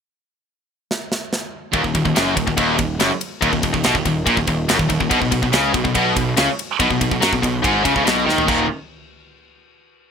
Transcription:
<<
  \new Staff \with { instrumentName = "Distorted electric guitar" } { \clef bass \time 4/4 \key ees \minor \tempo 4 = 142 r1 | ees,16 ees,16 ees,16 ees,16 ges,8 ees,16 ees,16 ees,8 ees,8 ges,16 r8. | ees,16 ees,16 ees,16 ees,16 ces16 ees,16 ees,8 bes,16 ees,16 ees,8 ges,16 ees,16 ees,16 ees,16 | b,16 b,16 b,16 b,16 des8 b,16 b,16 b,8 b,8 des16 r8. |
b,16 b,16 b,16 b,16 fis16 b,16 b,8 aes,8 des16 des16 b,8 ees8 | <ees, bes, ees>8 r2. r8 | }
  \new Staff \with { instrumentName = "Distorted electric guitar" } { \clef bass \time 4/4 \key ees \minor r1 | ees,16 ees,16 ees,16 ees,16 ges,8 ees,16 ees,16 ees,8 ees,8 ges,16 r8. | ees,16 ees,16 ees,16 ees,16 ces16 ees,16 ees,8 bes,16 ees,16 ees,8 ges,16 ees,16 ees,16 ees,16 | b,16 b,16 b,16 b,16 des8 b,16 b,16 b,8 b,8 des16 r8. |
b,16 b,16 b,16 b,16 fis16 b,16 b,8 aes,8 des16 des16 b,8 ees8 | <ees, bes, ees>8 r2. r8 | }
  \new Staff \with { instrumentName = "Distorted electric guitar" } { \clef bass \time 4/4 \key ees \minor r1 | ees,16 ees,16 ees,16 ees,16 ges,8 ees,16 ees,16 ees,8 ees,8 ges,16 r8. | ees,16 ees,16 ees,16 ees,16 ces16 ees,16 ees,8 bes,16 ees,16 ees,8 ges,16 ees,16 ees,16 ees,16 | b,16 b,16 b,16 b,16 des8 b,16 b,16 b,8 b,8 des16 r8. |
b,16 b,16 b,16 b,16 fis16 b,16 b,8 aes,8 des16 des16 b,8 ees8 | <ees, bes, ees>8 r2. r8 | }
  \new Staff \with { instrumentName = "Picked electric bass" } { \clef bass \time 4/4 \key ees \minor r1 | ees,,16 ees,,16 ees,,16 ees,,16 ges,,8 ees,,16 ees,,16 ees,,8 ees,,8 ges,,16 r8. | ees,,16 ees,,16 ees,,16 ees,,16 ces,16 ees,,16 ees,,8 bes,,16 ees,,16 ees,,8 ges,,16 ees,,16 ees,,16 ees,,16 | b,,16 b,,16 b,,16 b,,16 des,8 b,,16 b,,16 b,,8 b,,8 des,16 r8. |
b,,16 b,,16 b,,16 b,,16 fis,16 b,,16 b,,8 aes,,8 des,16 des,16 b,,8 ees,8 | ees,,8 r2. r8 | }
  \new DrumStaff \with { instrumentName = "Drums" } \drummode { \time 4/4 r4 r4 sn8 sn8 sn4 | <bd cymr>16 bd16 <bd cymr>16 bd16 <cymr sn>8 <bd cymr>16 bd16 <bd cymr>8 <bd cymr>8 <cymr sn>8 cymr8 | <bd cymr>16 bd16 <bd cymr>16 bd16 <cymr sn>16 bd16 <bd cymr>8 <bd cymr>16 bd16 <bd cymr>8 <cymr sn>16 bd16 <bd cymr>16 bd16 | <bd cymr>16 bd16 <bd cymr>16 bd16 <cymr sn>8 <bd cymr>16 bd16 <bd cymr>8 <bd cymr>8 <cymr sn>8 cymr8 |
<bd cymr>16 bd16 <bd cymr>16 bd16 <cymr sn>16 bd16 <bd cymr>8 <bd cymr>8 <bd cymr>16 bd16 <cymr sn>8 sn16 tomfh16 | <cymc bd>4 r4 r4 r4 | }
>>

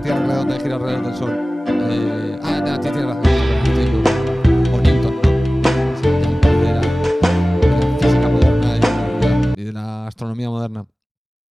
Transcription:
<<
  \new Staff \with { instrumentName = "Nylon-string guitar" } { \time 4/4 \key c \major \tempo 4 = 75 <g, f b d'>8 <f b d'>8 <g, f b d'>8 <f b d'>8 <g, f b d'>8 <f b d'>8 <g, f b d'>8 <f b d'>8 | <c b e' g'>8 <b e' g'>8 <c b e' g'>8 <b e' g'>8 <b e' g'>8 <b e' g'>8 <c b e' g'>8 <c' d' a'>8 | <f c' d' a'>8 <c' d' a'>8 <f c' d' a'>8 <c' d' a'>8 <f c' d' a'>8 <c' d' a'>8 <f c' d' a'>8 <c' d' a'>8 | }
  \new Staff \with { instrumentName = "Fingered electric bass" } { \clef bass \time 4/4 \key c \major r1 | c,8 c,8 g,,8 b,,4 c,4 f,,8 | f,,4 f,8 c,8 b,,8 a,,4 b,,8 | }
  \new DrumStaff \with { instrumentName = "Drums" } \drummode { \time 4/4 r4 r4 r4 r4 | <cymc bd>8 cymr16 cymr16 <cymr sn>16 cymr16 <bd cymr>16 cymr16 <bd cymr>8 <bd cymr>16 cymr16 <cymr sn>8 cymr16 cymr16 | <bd cymr>8 cymr16 <cymr sn>16 <cymr sn>8 <bd cymr>16 cymr16 cymr16 cymr16 <bd cymr>16 cymr16 <cymr sn>8 cymr16 cymr16 | }
>>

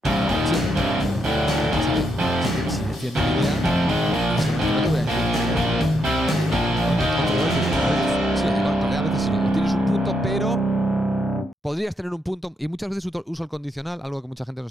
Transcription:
<<
  \new Staff \with { instrumentName = "Overdriven electric guitar" } { \clef bass \time 4/4 \key c \minor \tempo 4 = 125 <c, g, c>8 <ees, bes, ees>8 <c, g,>8 <c, g, c>8 <c, g,>8 <d, a, d>4 <ees, bes, ees>8 | <c, g,>8 <f, c f>8 <c, g,>8 <c, g,>8 r8 <ees, bes, ees>8 <c, g,>8 <f, c f>8 | <aes, ees aes>8 <bes, f bes>8 <aes, ees>8 <aes, ees aes>8 <aes, ees>8 <bes, f bes>4 <bes, f bes>8 | <aes, ees>8 <c g c'>8 <aes, ees>8 <bes, f bes>4 <ees bes ees'>8 <aes, ees aes>8 <f, c f>8 |
<c, g, c>1~ | <c, g, c>1 | }
  \new Staff \with { instrumentName = "Overdriven electric guitar" } { \clef bass \time 4/4 \key c \minor <c, g, c>8 <ees, bes, ees>8 <c, g,>8 <c, g, c>8 <c, g,>8 <d, a, d>4 <ees, bes, ees>8 | <c, g,>8 <f, c f>8 <c, g,>8 <c, g,>8 r8 <ees, bes, ees>8 <c, g,>8 <f, c f>8 | <aes, ees aes>8 <bes, f bes>8 <aes, ees>8 <aes, ees aes>8 <aes, ees>8 <bes, f bes>4 <bes, f bes>8 | <aes, ees>8 <c g c'>8 <aes, ees>8 <bes, f bes>4 <ees bes ees'>8 <aes, ees aes>8 <f, c f>8 |
<c, g, c>1~ | <c, g, c>1 | }
  \new Staff \with { instrumentName = "Fingered electric bass" } { \clef bass \time 4/4 \key c \minor c,,8 ees,,8 c,,8 c,,8 c,,8 d,,4 ees,,8 | c,,8 f,,8 c,,8 c,,8 r8 ees,,8 c,,8 f,,8 | aes,,8 bes,,8 aes,,8 aes,,8 aes,,8 bes,,4 bes,,8 | aes,,8 c,8 aes,,8 bes,,4 ees,8 aes,,8 f,,8 |
c,,1~ | c,,1 | }
  \new DrumStaff \with { instrumentName = "Drums" } \drummode { \time 4/4 <hho bd>8 <hho bd>8 <hho sn>8 <hho bd>8 <hho bd>8 hho8 <hho sn>8 <hho bd>8 | <hho bd>8 hho8 <hho sn>8 hho8 hho8 <hho bd>8 <hho sn>8 <hho bd>8 | <hho bd>8 hho8 <hho sn>8 <hho bd>8 <hho bd>8 hho8 <hho sn>8 <hho bd>8 | <hho bd>8 hho8 <hho sn>8 <hho bd>8 hho8 <hho bd>8 sn16 sn16 sn16 sn16 |
<cymc bd tomfh>4 r4 r4 r4 | r4 r4 r4 r4 | }
>>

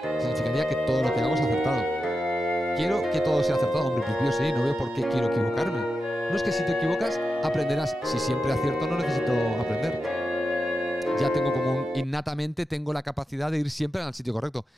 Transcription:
<<
  \new Staff \with { instrumentName = "Flute" } { \time 4/4 \key bes \minor \tempo 4 = 60 ees''4 f''8 ges''8 f''4 ees''8 c''8 | des''8 r8 bes'4 des''4 ees''4 | c''4 des''8 ees''8 des''4 c''8 r8 | }
  \new Staff \with { instrumentName = "Violin" } { \time 4/4 \key bes \minor c''4 bes'4 a'4 c''4 | bes'4 des'8 ees'8 f'8 ges'8 f'8 ges'8 | aes'8 ges'4. f'4 a'4 | }
  \new Staff \with { instrumentName = "Lute" } { \time 4/4 \key bes \minor r4 <c' ees' ges'>4 r4 <a ees' f'>4 | r4 <bes des' f'>4 r4 <bes des' f'>4 | r4 <bes ees' ges'>4 <bes des' f'>4 <a ees' f'>4 | }
  \new Staff \with { instrumentName = "Lute" } { \clef bass \time 4/4 \key bes \minor ees,2 f,2 | bes,2.~ bes,8 r8 | ees,2 f,2 | }
  \new Staff \with { instrumentName = "Bassoon" } { \clef bass \time 4/4 \key bes \minor ees,2 f,2 | bes,2.~ bes,8 r8 | ees,2 f,2 | }
>>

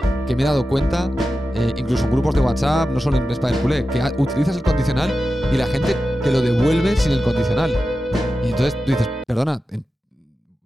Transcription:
<<
  \new Staff \with { instrumentName = "Electric slide guitar" } { \time 12/8 \key c \lydian \tempo 4. = 52 r1. | r8 b'4. b'8 a'8 b'2. | }
  \new Staff \with { instrumentName = "Upright piano" } { \time 12/8 \key c \lydian <e' bes' d''>8 <e' bes' d''>8 <e' bes' d''>8 <e' bes' d''>8 <e' bes' d''>8 <e' bes' d''>8 <e' bes' d''>8 <e' bes' d''>8 <e' bes' d''>8 <e' bes' d''>8 <e' bes' d''>8 <e' bes' d''>8 | <dis' a' c''>8 <dis' a' c''>8 <dis' a' c''>8 <dis' a' c''>8 <dis' a' b'>8 <dis' a' c''>8 <dis' a' c''>8 <dis' a' b'>8 <dis' a' c''>8 <dis' a' c''>8 <dis' a' c''>8 <dis' a' c''>8 | }
  \new Staff \with { instrumentName = "Tonewheel organ" } { \time 12/8 \key c \lydian <g c' e' bes'>1. | <a c' dis' b'>1. | }
  \new Staff \with { instrumentName = "Fingered electric bass" } { \clef bass \time 12/8 \key c \lydian c,4 c,8 c,4 c,8 c,4. c,4. | b,,4 b,,8 b,,4 b,,8 b,,4. b,,4. | }
  \new DrumStaff \with { instrumentName = "Drums" } \drummode { \time 12/8 <hh bd>8 hh8 <hh bd>8 <hh sn>8 hh8 <hh sn>8 <hh bd>8 hh8 <hh bd>8 <hh sn>8 hh8 hh8 | <hh bd>8 hh8 <hh bd>8 <hh sn>8 hh8 hh8 <hh bd>8 hh8 <hh bd>8 <hh sn>8 hh8 hh8 | }
>>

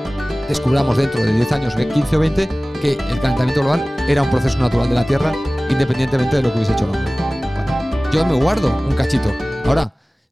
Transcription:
<<
  \new Staff \with { instrumentName = "Mandolin" } { \time 4/4 \key g \major \tempo 4 = 244 d''8 fis''8 e''4 d''8 d''4 r8 | fis''8 a''4 a''8 fis''4 d''8 e''8 | d''2. r4 | e''8 d''4 b''8 a''8 g''8 g''4 |
a''4 g''4 e''4. r8 | e''8 d''4 b''8 a''8 g''8 g''4 | a''4 g''4 e''4. r8 | g''8 a''4 a''8 g''4 e''4 |
d''8 fis''8 e''4 d''8 d''4 r8 | fis''8 a''4 a''8 fis''4 d''4 | }
  \new Staff \with { instrumentName = "Mandolin" } { \time 4/4 \key g \major r1 | r1 | r1 | r4 <b g' d'' g''>8 r4. <b g' d'' g''>8 r8 |
r4 <c' e' c'' g''>8 r4. <c' e' c'' g''>8 r8 | r4 <b g' d'' g''>8 r4. <b g' d'' g''>8 r8 | r4 <b g' d'' g''>8 r4. <b g' d'' g''>8 r8 | r4 <c' e' c'' g''>8 r4. <c' e' c'' g''>8 r8 |
r4 <c' e' c'' g''>8 r4. <c' e' c'' g''>8 r8 | r4 <a fis' d'' fis''>8 r4. <a fis' d'' fis''>8 r8 | }
  \new Staff \with { instrumentName = "Resonator guitar played with a steel bar" } { \time 4/4 \key g \major d'8 fis'8 e'4 d'8 d'4 r8 | fis'8 a'4 a'8 fis'4 d'8 e'8 | d'2. r4 | e'8 d'4 b'8 a'8 g'8 g'4 |
a'4 g'4 e'4. r8 | e'8 d'4 b'8 a'8 g'8 g'4 | a'4 g'4 e'4. r8 | g'8 a'4 a'8 g'4 e'4 |
d'8 fis'8 e'4 d'8 d'4 r8 | fis'8 a'4 a'8 fis'4 d'4 | }
  \new Staff \with { instrumentName = "Five-string banjo" } { \time 4/4 \key g \major <g b g'>8 d'8 g'8 d'8 g8 d'8 b8 g'8 | d'8 d'8 d'8 d'8 d'8 d'8 d'8 a8 | b4 d'8 g'8 d'8 b8 g'8 g8 | g4 g'8 d'8 g8 d'8 b8 g'8 |
g8 e'8 g'8 e'8 g8 e'8 c'8 g'8 | d8 d'8 g8 g'8 d'8 g8 g'8 g8 | d8 b8 d'8 d8 b8 d'8 g'8 b8 | g8 e'8 g'8 e'8 g8 e'8 c'8 g'8 |
e8 c'8 e'8 e8 c'8 e'8 g'8 c'8 | d'8 d'8 d'8 d'8 d'8 d'8 d'8 a8 | }
  \new Staff \with { instrumentName = "Steel-string acoustic guitar" } { \time 4/4 \key g \major << { r4 <g b d' g'>4 r4 <g b d' g'>4 | r4 <d a d' fis'>8 <d' fis'>8 r4 <d a d' fis'>8 <d' fis'>8 | r4 <g b d' g'>8 <d' g'>8 r4 <g b d' g'>8 <d' g'>8 | r4 <g b d' g'>8 <d' g'>8 r4 <g b d' g'>8 <d' g'>8 |
r4 <e g c' e'>4 r4 <e g c' e'>8 <c' e'>8 | r4 <g b d' g'>8 <d' g'>8 r4 <g b d' g'>8 <d' g'>8 | r4 <g b d' g'>4 r4 <g b d' g'>8 <d' g'>8 | r4 <e g c' e'>8 <c' e'>8 r4 <e g c' e'>8 <c' e'>8 |
r4 <e g c' e'>4 r4 <e g c' e'>4 | r4 <d a d' fis'>8 <d' fis'>8 r4 <d a d' fis'>4 | } \\ { g,2 d2 | d2 a,2 | g,2 d2 | g,2 d2 |
c2 g,2 | g,2 d2 | g,2 d2 | c2 g,2 |
c2 g,2 | d2 a,2 | } >> }
  \new Staff \with { instrumentName = "Upright bass" } { \clef bass \time 4/4 \key g \major g,,2 d,2 | d,2 a,,2 | g,,2 d,2 | g,,2 d,2 |
c,4 c,4 b,,4 a,,4 | g,,2 d,2 | g,,4 g,,4 a,,4 b,,4 | c,2 g,,2 |
c,4 a,,4 b,,4 c,4 | d,4 c,4 b,,4 a,,4 | }
>>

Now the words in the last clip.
descubramos dentro de 10 años, 15 o 20, que el calentamiento global era un proceso natural de la Tierra, independientemente de lo que hubiese hecho el hombre. Bueno, yo me guardo un cachito. Ahora,